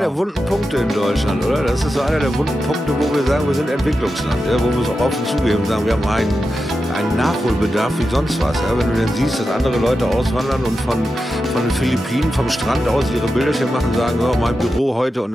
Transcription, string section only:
0.37 2.46 C#3 medium
0.37 2.46 A3 medium
0.37 6.13 B3 medium
0.37 2.46 G4 medium
2.47 6.13 D3 medium
2.47 4.56 F#3 medium
2.47 6.13 E4 medium
4.59 6.68 G3 medium
6.16 6.69 D#3 medium
6.16 8.77 F3 medium
6.16 6.69 A3 medium
6.70 8.78 E3 medium
6.70 8.78 G#3 medium
6.70 8.79 D4 medium
8.81 10.90 C#3 medium
8.81 10.89 A3 medium
8.81 14.56 B3 medium
8.81 10.90 G4 medium
10.91 13.00 D3 medium
10.91 13.00 F#3 medium
10.91 14.56 E4 medium
13.03 14.58 D3 medium
13.03 14.79 G3 medium
14.59 14.79 D#3 medium
14.59 14.79 A3 medium
14.59 14.79 F4 medium

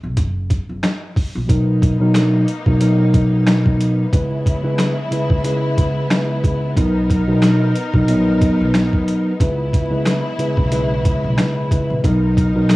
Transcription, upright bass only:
0.03 0.15 B1 medium
0.17 0.59 F#1 loud
0.69 0.81 F#1 medium
1.35 1.47 A#1 medium
6.77 7.30 B1 loud
7.94 8.47 A#1 medium
8.61 8.87 B1 medium
9.40 9.94 C#2 loud
10.58 11.11 B1 medium
11.24 11.36 B1 medium
11.90 12.02 A#1 medium
12.04 12.57 B1 loud

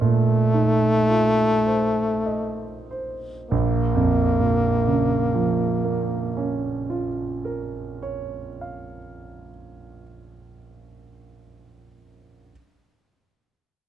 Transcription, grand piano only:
0.00 3.47 A#2 medium
0.00 1.66 C5 medium
0.00 2.26 D#5 medium
0.54 1.43 D#4 medium
1.09 2.01 F4 medium
1.66 2.64 C5 medium
2.26 3.28 D#5 medium
2.91 3.52 C5 medium
3.51 6.64 A#1 medium
3.95 7.08 F2 medium
4.40 7.53 A#2 medium
4.87 8.00 C#3 medium
5.35 8.48 F3 medium
5.85 8.98 A#3 medium
6.37 9.50 C#4 medium
6.90 10.03 F4 medium
7.45 10.58 A#4 medium
8.02 11.16 C#5 medium
8.61 11.68 F5 soft

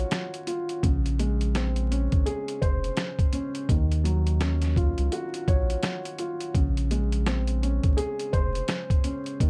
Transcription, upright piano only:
0.00 0.12 D#3 medium
0.00 0.47 F#3 medium
0.00 0.83 C#4 medium
0.00 0.45 F4 medium
0.00 0.83 F#4 loud
0.00 0.83 C#5 medium
0.47 0.83 F4 medium
0.83 2.97 C#3 medium
1.19 3.33 G#3 medium
1.56 3.69 C4 medium
1.91 3.31 C#4 medium
2.26 3.69 G#4 loud
2.62 3.69 C5 medium
3.33 3.69 C#4 medium
3.69 5.83 D#3 medium
4.04 6.18 F#3 medium
4.41 6.55 C#4 medium
4.76 6.17 F4 medium
5.12 6.55 F#4 loud
5.48 6.55 C#5 medium
6.19 6.54 F4 medium
6.54 8.69 C#3 medium
6.91 9.05 G#3 medium
7.27 9.41 C4 medium
7.62 9.02 C#4 medium
7.97 9.40 G#4 loud
8.33 9.40 C5 medium
9.04 9.40 C#4 medium
9.41 9.50 D#3 medium

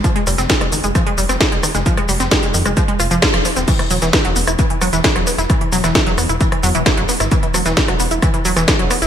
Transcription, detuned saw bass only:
0.27 0.35 F1 medium
0.38 0.47 F1 medium
0.61 0.69 F1 medium
0.73 0.81 F1 loud
0.84 0.92 F1 medium
1.18 1.26 F1 medium
1.29 1.38 F1 medium
1.52 1.60 F1 medium
1.75 1.83 F1 medium
2.09 2.17 F1 medium
2.20 2.28 F1 medium
2.43 2.51 F1 medium
2.54 2.63 F2 medium
2.66 2.74 F1 medium
3.00 3.08 F1 loud
3.11 3.19 F1 medium
3.34 3.42 D#1 medium
3.57 3.65 D#1 medium
3.91 3.99 E1 medium
4.02 4.10 E1 medium
4.25 4.33 E1 medium
4.36 4.44 E1 loud
4.48 4.56 E1 medium
4.82 4.90 E1 medium
4.93 5.01 E1 medium
5.16 5.24 E1 medium
5.38 5.47 E1 medium
5.73 5.81 E1 loud
5.84 5.92 E1 medium
6.07 6.15 E1 medium
6.18 6.26 E2 medium
6.29 6.38 E1 medium
6.63 6.72 E2 medium
6.75 6.83 E1 medium
6.98 7.06 G1 medium
7.20 7.29 G1 medium
7.54 7.63 E1 loud
7.66 7.74 E1 medium
7.89 7.97 E1 medium
8.00 8.08 E1 medium
8.11 8.19 E1 medium
8.45 8.54 E1 medium
8.57 8.65 E1 medium
8.79 8.88 E1 medium
9.02 9.07 E1 medium

